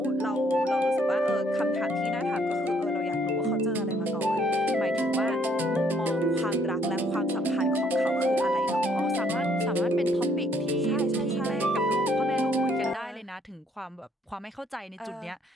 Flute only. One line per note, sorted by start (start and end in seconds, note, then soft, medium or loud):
0.52 0.66 A5 medium
0.67 1.00 G5 medium
0.98 1.44 D5 medium
1.45 1.77 D5 medium
1.76 1.91 E5 medium
1.90 2.24 F5 medium
2.22 2.39 G5 medium
2.37 2.69 F5 medium
2.68 2.83 G5 medium
2.85 3.57 F5 medium
4.23 4.40 A5 loud
4.39 4.70 G5 loud
4.70 5.15 E5 medium
4.70 4.75 G5 medium
5.15 5.32 E5 medium
5.30 5.61 C5 medium
5.60 5.78 B4 medium
5.76 5.93 D5 medium
5.92 6.08 C5 medium
6.07 6.68 B4 medium
6.07 6.11 D5 medium
7.62 7.79 D5 medium
7.77 7.92 E5 medium
7.93 8.10 E5 medium
8.09 8.26 F5 medium
8.25 8.42 G5 medium
8.40 8.69 B5 loud
8.71 8.87 A5 medium
8.85 9.18 G5 medium
9.17 9.34 E5 medium
9.32 9.65 F5 medium
11.62 11.79 D6 loud
11.77 12.09 B5 loud
12.08 12.54 G5 medium
12.54 12.71 G5 medium
12.69 12.93 F5 medium